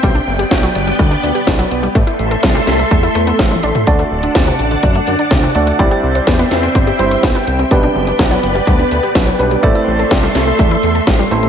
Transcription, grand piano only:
X:1
M:4/4
L:1/8
Q:1/4=125
K:G
V:1 name="Grand piano"
z8 | z8 | [A,DFd]6- [A,DFd] [A,DFd] | [G,CEd]4- [G,CEd] [G,CEc]3 |
[G,B,DB]6- [G,B,DB] [G,B,DB] | [A,CEd]4- [A,CEd] z2 [A,CEc] |]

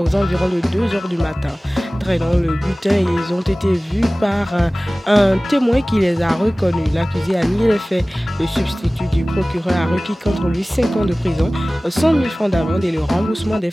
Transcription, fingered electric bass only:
X:1
M:4/4
L:1/16
Q:"Swing 16ths" 1/4=106
K:Gb
V:1 name="Fingered electric bass" clef=bass
D,,3 z F,,2 z3 D,, z D,, z C,, B,,, C,, | D,,3 z F,,2 z3 F,, z D,, =E,, z F,,, z | G,,,3 z B,,,2 z3 G,,, z G,,, z _F,,, G,,, F,,, | G,,,3 z B,,,2 z3 B,,, G,,, A,,, D,, z B,,, C,, |
D,,3 z F,,2 z3 D,, z D,, z C,, B,,, C,, | D,,3 z F,,2 z3 F,, z D,, =E,, z F,,, z |]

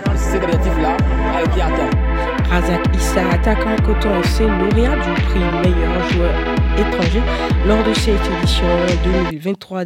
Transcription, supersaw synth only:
X:1
M:4/4
L:1/16
Q:1/4=129
K:Am
V:1 name="Supersaw synth"
[CEA]3 [CEB] [CEA]2 [CEA] [CEA] [CEA] [CEA]2 [CEB] [CEA]2 [CEc] [CEA] | [CEA]3 [CEB] [CEA]2 [CEA] [CEA] [CEA] [CEA]2 [CEB] [CEA]2 [CEc] [CEA] | [DFA]3 [DFB] [DFA]2 [DFA] [DFA] [DFA] [DFA]2 [DFB] [DFA]2 [DFc] [DFA] | [B,E^G]3 [B,EB] [B,EG]2 [B,EG] [B,EG] [B,EG] [B,EG]2 [B,EB] [B,EG]2 [B,Ed] [B,EG] |
[CEA]3 [CEB] [CEA]2 [CEA] [CEA] [CEA] [CEA]2 [CEB] [CEA]2 [CEc] [CEA] |]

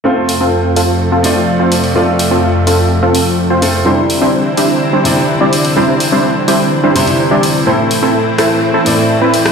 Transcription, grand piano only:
X:1
M:4/4
L:1/16
Q:1/4=126
K:Flyd
V:1 name="Grand piano"
[A,CFc]8- [A,CFc]2 [A,CFd]6 | [A,CFd]12- [A,CFd]2 [A,CFA]2 | [C,G,DEc]8- [C,G,DEc]2 [C,G,DEd]6 | [C,G,DEd]8- [C,G,DEd]2 [C,G,DEc] [C,G,DEc]4- [C,G,DEc] |
[A,,A,CEc]8- [A,,A,CEc]2 [A,,A,CEd]6 |]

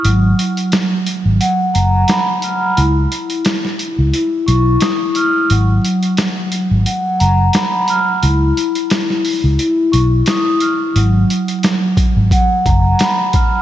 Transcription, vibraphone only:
X:1
M:4/4
L:1/8
Q:"Swing 16ths" 1/4=88
K:G#m
V:1 name="Vibraphone"
F,4 f a b ^e' | E4 E c' d' ^e' | F,4 f a b ^e' | E4 E c' d' ^e' |
F,4 f a b ^e' |]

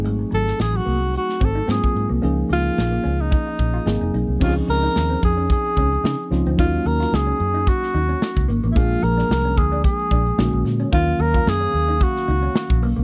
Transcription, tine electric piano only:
X:1
M:4/4
L:1/8
Q:"Swing 16ths" 1/4=110
K:Ab
V:1 name="Tine electric piano"
[_G,=A,CE_A]6 [G,B,CFA]2 | [F,B,DEA]6 [_G,B,CEA]2 | [K:Db] [F,CDE=GA]6- [F,CDEGA] [F,CDEF] | [G,B,DEFG]8 |
[F,A,B,=DA]6 [=D,A,B,^C^F]2 | [E,G,B,Df]8 |]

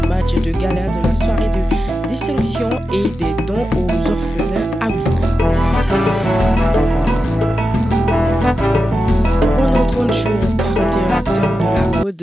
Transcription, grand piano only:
X:1
M:4/4
L:1/8
Q:1/4=179
K:Amix
V:1 name="Grand piano"
[Eee'] [B,Bb]2 [G,Gg]2 [A,Aa]2 [E,Ee] | [E,Ee]2 [G,Gg] [E,Ee]2 [G,Gg]2 [Eee']- | [Eee'] [B,Bb]2 [G,Gg]2 [A,Aa]2 [E,Ee] | [E,Ee]2 [G,Gg] [E,Ee]2 [G,Gg]2 [Eee'] |
z [B,Bb]2 [Eee']2 [A,Aa]2 [Eee'] | [E,Ee]2 [B,Bb]2 [Eee'] [A,Aa]2 [G,Gg]- | [G,Gg] [B,Bb]2 [Eee']2 [A,Aa]2 [Eee'] | [E,Ee]2 [B,Bb]2 [Eee'] [A,Aa]2 [G,Gg]- |
[G,Gg] [B,Bb]2 [Eee']2 [A,Aa]2 [Eee'] |]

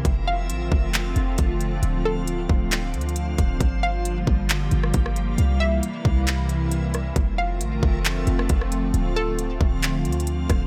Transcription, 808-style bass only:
X:1
M:4/4
L:1/8
Q:1/4=135
K:Gdor
V:1 name="808-style bass" clef=bass
F,,,2 A,,, F,,,2 F,,, F,,,2 | D,,,3 D,,,2 D,,2 D,,, | G,,,3 G,,,2 G,,, G,,,2 | C,,2 z C,,4- C,, |
F,,,2 A,,, F,,,2 F,,, F,,,2 | D,,,3 D,,,2 D,,2 D,,, |]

